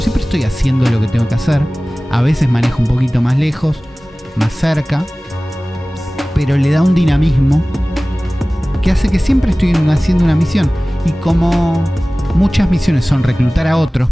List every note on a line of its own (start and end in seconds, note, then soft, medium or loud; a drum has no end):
0.00 0.18 F#2 medium
0.00 3.49 F#3 medium
0.00 1.30 C#4 loud
0.00 0.62 F#4 medium
0.00 3.49 F#4 medium
0.00 0.68 G#4 medium
0.00 1.64 A#4 medium
0.00 3.49 A#4 medium
0.00 1.73 C#5 medium
0.19 0.84 F#2 medium
0.41 closed hi-hat medium
0.63 1.57 F#3 medium
0.63 closed hi-hat medium
0.86 1.07 F#2 medium
0.86 snare loud
0.86 clap medium
0.86 closed hi-hat medium
1.08 3.57 F#2 medium
1.08 closed hi-hat soft
1.19 closed hi-hat medium
1.30 4.20 C#4 medium
1.30 closed hi-hat medium
1.52 3.57 C#3 medium
1.52 closed hi-hat medium
1.74 3.50 D#5 medium
1.74 closed hi-hat medium
1.97 closed hi-hat medium
2.41 closed hi-hat medium
2.63 snare loud
2.63 clap medium
2.63 closed hi-hat medium
2.85 closed hi-hat medium
3.08 closed hi-hat medium
3.30 closed hi-hat medium
3.52 13.88 F#3 medium
3.52 13.88 F#4 medium
3.52 7.04 A#4 medium
3.52 7.04 C#5 medium
3.52 closed hi-hat medium
3.97 closed hi-hat medium
4.19 closed hi-hat medium
4.41 snare loud
4.41 clap medium
4.41 closed hi-hat medium
4.63 closed hi-hat soft
4.74 closed hi-hat medium
4.86 closed hi-hat medium
5.08 closed hi-hat medium
5.30 5.51 F#2 loud
5.30 closed hi-hat medium
5.52 6.18 F#2 medium
5.52 closed hi-hat medium
5.97 6.91 F#3 medium
5.97 open hi-hat medium
6.19 6.40 F#2 medium
6.19 snare loud
6.19 clap medium
6.19 closed hi-hat medium
6.41 7.07 F#2 medium
6.41 closed hi-hat medium
6.52 closed hi-hat soft
6.63 8.41 C#4 loud
6.63 closed hi-hat medium
6.86 7.13 C#3 medium
6.86 closed hi-hat medium
7.08 7.43 F#1 loud
7.08 7.29 F#2 medium
7.08 13.88 A#4 medium
7.08 8.84 C#5 medium
7.08 kick loud
7.08 closed hi-hat medium
7.30 7.95 F#2 medium
7.41 7.73 C#2 loud
7.52 closed hi-hat medium
7.74 8.38 A#1 loud
7.74 8.68 F#3 medium
7.74 kick loud
7.74 closed hi-hat medium
7.97 8.18 F#2 medium
7.97 snare loud
7.97 clap medium
7.97 closed hi-hat medium
8.19 8.84 F#2 medium
8.19 closed hi-hat soft
8.30 closed hi-hat medium
8.41 8.62 C#2 loud
8.41 10.19 C#4 medium
8.41 kick medium
8.41 closed hi-hat medium
8.63 8.74 F#1 loud
8.63 10.40 C#3 medium
8.63 closed hi-hat medium
8.74 9.06 F#1 loud
8.74 kick loud
8.85 9.07 F#2 medium
8.85 10.62 D#5 medium
8.85 kick loud
8.85 closed hi-hat medium
9.08 9.29 F#1 loud
9.08 9.73 F#2 medium
9.08 kick loud
9.08 closed hi-hat medium
9.30 9.51 F#1 loud
9.30 kick loud
9.52 9.74 F#1 loud
9.52 10.46 F#3 medium
9.52 kick medium
9.52 closed hi-hat medium
9.74 9.96 F#2 medium
9.74 snare loud
9.74 clap medium
9.74 closed hi-hat medium
9.97 10.31 F#1 loud
9.97 10.62 F#2 medium
9.97 kick loud
9.97 closed hi-hat medium
10.19 11.96 C#4 loud
10.19 closed hi-hat medium
10.30 10.62 F#2 loud
10.41 10.68 C#3 medium
10.41 closed hi-hat medium
10.63 11.06 F#1 loud
10.63 10.85 F#2 loud
10.63 12.39 C#5 medium
10.63 kick loud
10.63 closed hi-hat medium
10.86 11.51 F#2 medium
11.08 closed hi-hat medium
11.30 11.65 F#1 loud
11.30 12.24 F#3 medium
11.30 kick medium
11.30 closed hi-hat medium
11.52 11.73 F#2 medium
11.52 snare loud
11.52 clap medium
11.52 closed hi-hat medium
11.63 11.95 F#2 loud
11.74 12.40 F#2 medium
11.74 closed hi-hat soft
11.86 closed hi-hat medium
11.97 12.18 F#1 loud
11.97 13.74 C#4 loud
11.97 kick medium
11.97 closed hi-hat medium
12.19 12.30 F#1 loud
12.19 13.88 C#3 medium
12.19 closed hi-hat medium
12.30 12.41 F#1 loud
12.30 kick loud
12.41 12.62 F#2 loud
12.41 13.88 D#5 medium
12.63 13.29 F#2 medium
13.08 13.88 F#3 medium
13.30 13.51 F#2 medium
13.52 13.88 F#2 medium
13.74 13.88 C#4 loud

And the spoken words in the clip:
siempre estoy haciendo lo que tengo que hacer. A veces manejo un poquito más lejos, más cerca. Pero le da un dinamismo que hace que siempre estoy haciendo una misión. Y como muchas misiones son reclutar a otros,